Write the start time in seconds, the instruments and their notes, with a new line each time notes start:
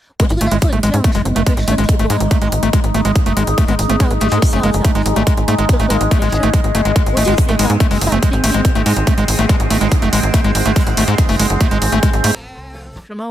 0.20 synth drone G#3 D#4, acid bass G#3, ambient pad D#4, kick, closed hi-hat
0.30 analog synth bass G#1, closed hi-hat
0.41 analog synth bass G#1, acid bass A3, ambient pad G#4, closed hi-hat
0.51 analog synth bass G#1, acid bass G#3, closed hi-hat
0.62 kick, closed hi-hat
0.73 analog synth bass G#1, acid bass A3, closed hi-hat
0.83 analog synth bass G#1, acid bass G#3, closed hi-hat
0.94 analog synth bass G#2, closed hi-hat
1.04 acid bass A3, ambient pad G#5, kick, closed hi-hat
1.15 analog synth bass F#1, acid bass G#3, closed hi-hat
1.25 analog synth bass F#1, closed hi-hat
1.36 analog synth bass F#1, acid bass A3, closed hi-hat
1.47 acid bass G#3, kick, closed hi-hat
1.57 analog synth bass G#1, closed hi-hat
1.68 analog synth bass G#1, acid bass A3, closed hi-hat
1.78 analog synth bass G#1, acid bass G#3, closed hi-hat
1.89 kick, closed hi-hat
1.99 analog synth bass G#1, acid bass A3, closed hi-hat
2.10 analog synth bass G#2, acid bass G#3, closed hi-hat
2.20 analog synth bass G#1, closed hi-hat
2.31 acid bass A3, kick, closed hi-hat
2.42 analog synth bass G#1, acid bass G#3, closed hi-hat
2.52 analog synth bass G#1, closed hi-hat
2.63 analog synth bass G#1, acid bass A3, closed hi-hat
2.73 acid bass G#3, kick, closed hi-hat
2.84 analog synth bass G#1, closed hi-hat
2.94 analog synth bass G#1, acid bass A3, closed hi-hat
3.05 analog synth bass G#1, acid bass G#3, closed hi-hat
3.16 kick, closed hi-hat
3.26 analog synth bass F#1, acid bass A3, closed hi-hat
3.37 analog synth bass G#1, acid bass G#3, closed hi-hat
3.47 analog synth bass G#1, closed hi-hat
3.58 acid bass A3, kick, closed hi-hat
3.68 analog synth bass G#1, acid bass G#3, closed hi-hat
3.79 analog synth bass G#1, closed hi-hat
3.89 analog synth bass G#1, acid bass A3, closed hi-hat
4.00 acid bass G#3, kick, closed hi-hat
4.11 analog synth bass G#1, closed hi-hat
4.21 analog synth bass G#1, acid bass A3, closed hi-hat
4.32 analog synth bass G#2, acid bass G#3, closed hi-hat
4.42 kick, closed hi-hat
4.53 analog synth bass F#1, acid bass A3, closed hi-hat
4.63 analog synth bass F#1, acid bass G#3, closed hi-hat
4.74 analog synth bass F#1, closed hi-hat
4.85 acid bass A3, kick, closed hi-hat
4.95 analog synth bass G#1, acid bass G#3, closed hi-hat
5.06 analog synth bass G#1, closed hi-hat
5.16 analog synth bass G#1, acid bass A3, closed hi-hat
5.27 acid bass G#3, kick, closed hi-hat
5.37 analog synth bass G#1, closed hi-hat
5.48 analog synth bass G#2, acid bass A3, closed hi-hat
5.58 analog synth bass G#1, acid bass G#3, closed hi-hat
5.69 kick, closed hi-hat
5.80 analog synth bass G#1, acid bass A3, closed hi-hat
5.90 analog synth bass G#1, acid bass G#3, closed hi-hat
6.01 analog synth bass G#1, closed hi-hat
6.11 acid bass A3, kick, closed hi-hat
6.22 analog synth bass G#1, acid bass G#3, closed hi-hat
6.32 analog synth bass G#1, closed hi-hat
6.43 analog synth bass G#1, acid bass A3, closed hi-hat
6.54 acid bass G#3, kick, closed hi-hat
6.64 analog synth bass G#1, closed hi-hat
6.75 analog synth bass F#1, acid bass A3, closed hi-hat
6.85 analog synth bass G#1, acid bass G#3, closed hi-hat
6.96 acid bass G#3, synth drone C4, kick, closed hi-hat
7.06 analog synth bass G#1, closed hi-hat
7.17 analog synth bass G#1, acid bass A3, open hi-hat
7.27 analog synth bass G#1, acid bass G#3, closed hi-hat
7.38 kick, closed hi-hat
7.49 analog synth bass G#1, acid bass A3, closed hi-hat
7.59 analog synth bass G#1, acid bass G#3, open hi-hat
7.70 analog synth bass G#2, closed hi-hat
7.80 acid bass A3, ambient pad F#5, kick, closed hi-hat
7.91 analog synth bass F#1, acid bass G#3, open hi-hat
8.01 analog synth bass F#1, open hi-hat
8.12 analog synth bass F#1, acid bass A3, closed hi-hat
8.23 acid bass G#3, kick, closed hi-hat
8.33 analog synth bass G#1, closed hi-hat
8.44 analog synth bass G#1, acid bass A3, open hi-hat
8.54 analog synth bass G#1, acid bass G#3, closed hi-hat
8.65 kick, closed hi-hat
8.75 analog synth bass G#1, acid bass A3, closed hi-hat
8.86 analog synth bass G#2, acid bass G#3, open hi-hat
8.96 analog synth bass G#1, closed hi-hat
9.07 acid bass A3, kick, closed hi-hat
9.18 analog synth bass G#1, acid bass G#3, closed hi-hat
9.28 analog synth bass G#1, open hi-hat
9.39 analog synth bass G#1, acid bass A3, closed hi-hat
9.49 acid bass G#3, kick, closed hi-hat
9.60 analog synth bass G#1, closed hi-hat
9.70 analog synth bass G#1, acid bass A3, open hi-hat
9.81 analog synth bass G#1, acid bass G#3, closed hi-hat
9.92 kick, closed hi-hat
10.02 analog synth bass F#1, acid bass A3, closed hi-hat
10.13 analog synth bass G#1, acid bass G#3, open hi-hat
10.23 analog synth bass G#1, closed hi-hat
10.34 acid bass A3, kick, closed hi-hat
10.44 analog synth bass G#1, acid bass G#3, closed hi-hat
10.55 analog synth bass G#1, open hi-hat
10.66 analog synth bass G#1, acid bass A3, closed hi-hat
10.76 acid bass G#3, kick, closed hi-hat
10.87 analog synth bass G#1, closed hi-hat
10.97 analog synth bass G#1, acid bass A3, open hi-hat
11.08 analog synth bass G#2, acid bass G#3, closed hi-hat
11.18 kick, closed hi-hat
11.29 analog synth bass F#1, acid bass A3, open hi-hat
11.39 analog synth bass F#1, acid bass G#3, open hi-hat
11.50 analog synth bass F#1, closed hi-hat
11.61 acid bass A3, kick, closed hi-hat
11.71 analog synth bass G#1, acid bass G#3, closed hi-hat
11.82 analog synth bass G#1, open hi-hat
11.92 analog synth bass G#1, acid bass A3, closed hi-hat
12.03 acid bass G#3, kick, closed hi-hat
12.13 analog synth bass G#1, closed hi-hat
12.24 analog synth bass G#2, acid bass A3, open hi-hat